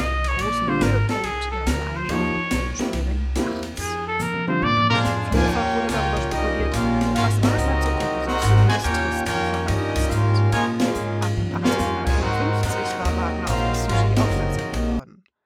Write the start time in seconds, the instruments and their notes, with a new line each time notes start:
Already playing: upright bass C2
0.00 trumpet D#5
0.24 trumpet C#5, ride
0.39 upright bass A#1, trumpet D5, ride
0.67 grand piano D3 G3 C4 F4, trumpet C5
0.81 upright bass G#1, trumpet A#4, snare, hi-hat pedal, ride
1.09 trumpet A4, muted upright bass stroke, snare, ride
1.23 upright bass C2, trumpet G#4, ride
1.51 trumpet A4
1.66 upright bass D2, trumpet A#4, snare, hi-hat pedal, ride
1.96 trumpet C5
2.09 upright bass D#2, grand piano F3 A#3 D#4 G4, trumpet C#5, ride
2.36 muted upright bass stroke
2.51 upright bass B1, snare, hi-hat pedal, ride
2.79 grand piano A#3 C4 E4 G4, muted upright bass stroke, snare, ride
2.93 upright bass C2, ride
3.35 upright bass E2, grand piano A#3 C4 E4 G4, snare, hi-hat pedal, ride
3.63 ride
3.77 upright bass F2, trumpet G#4, ride
4.07 trumpet A4
4.19 upright bass C3, trumpet A#4, hi-hat pedal, mid tom
4.34 mid tom
4.47 grand piano D3 G3 C4 F4, trumpet C5, mid tom
4.62 upright bass A#2, trumpet D5, floor tom
4.77 floor tom
4.89 trombone section G#3 D4 F4, trumpet section D4 G#4 C5 F5, trumpet A#4, floor tom
5.04 upright bass F2, snare, hi-hat pedal
5.31 trombone section D3 F3 G#3, grand piano F3 A#3 D#4 A#4, kick, crash
5.35 trumpet section F4 C5 D5 G#5
5.45 upright bass D#2, trombone section D#3 G3 A#3 C#4 F4 G4
5.49 trumpet section F4 A#4 C#5 G5
5.88 upright bass C#2, trombone section A#3 C#4 G4, trumpet section F4 A#4 C#5 G5, snare, hi-hat pedal, ride
6.16 kick, ride
6.29 upright bass C2, trombone section G3 A#3 D#4, trumpet section C#4 G4 A#4 D#5, ride
6.59 kick
6.71 upright bass A#1, trombone section A#3 C#4 F4, trumpet section G4 A#4 F5, hi-hat pedal, ride
6.75 trumpet section C#4
7.01 snare, ride
7.13 upright bass G#1, trumpet section C#4 F#4 A#4 F5, trombone section F4, ride
7.18 trombone section C3 G#3 A#3 F#4
7.40 trombone section F#3 C4 D#4, trumpet section C4 F#4 A#4 D#5, snare, ride
7.57 upright bass C#2, hi-hat pedal
7.86 ride
8.00 upright bass C2, ride
8.25 trombone section C4 D#4 F#4, trumpet section D#4 A#4 C5 F#5, snare
8.42 upright bass G#1, hi-hat pedal, ride
8.57 snare
8.68 trombone section C3 D#3 G#3, trumpet section F#4 C5 D#5 G#5, muted upright bass stroke, snare, ride
8.82 upright bass D#2, trombone section A#3 C#4 G4, trumpet section F4 A#4 C#5 G5, ride
8.87 trombone section D#3 G3 C#4 F4
9.24 upright bass F2, trombone section A#3 C#4 G4, trumpet section F4 A#4 C#5 G5, hi-hat pedal, ride
9.54 ride
9.67 upright bass G2, trombone section G3 A#3 D#4, trumpet section C#4 G4 A#4 D#5, ride
9.96 kick, ride
10.09 upright bass G#2, trombone section A#3 C#4 F4, trumpet section C#4 G4 A#4 F5, hi-hat pedal
10.52 upright bass A#2, trombone section C#3 F3 G#3 A#3, trumpet section F4 A#4 C#5 G#5, ride
10.80 trombone section G#3 C#4 F4, trumpet section C#4 G#4 A#4 F5, snare, ride
10.94 upright bass G#2, hi-hat pedal
11.22 ride
11.37 upright bass G2, trombone section D#3 G3 C#4, mid tom
11.51 mid tom
11.63 trombone section A#3 C#4 F4, trumpet section C#4 G4 A#4 F5, snare
11.79 upright bass F2, snare, hi-hat pedal
12.05 trombone section G#3, trumpet section F4 A#4 C#5 G#5, kick, crash
12.19 upright bass G#2, trombone section C3 F#3 G#3 A#3 C4 D#4 F#4, trumpet section D#4 A#4 C5 F#5
12.62 upright bass F#2, trombone section C4 D#4 F#4, trumpet section D#4 A#4 C5 F#5, hi-hat pedal, ride
12.90 ride
13.04 upright bass D#2, trombone section F#3 C4 D#4, trumpet section C4 F#4 A#4 D#5, ride
13.45 upright bass A#1, trombone section F#3 C4 F4, trumpet section D#4 A#4 C5 F5, hi-hat pedal, ride
13.74 ride
13.88 upright bass G#1, trumpet section C#4 F#4 A#4 F5, trombone section F4, ride
14.15 trombone section F#3 C4 D#4, trumpet section C4 F#4 A#4 D#5, snare, ride
14.30 upright bass F#1, hi-hat pedal
14.59 muted upright bass stroke, ride
14.73 upright bass A#1, ride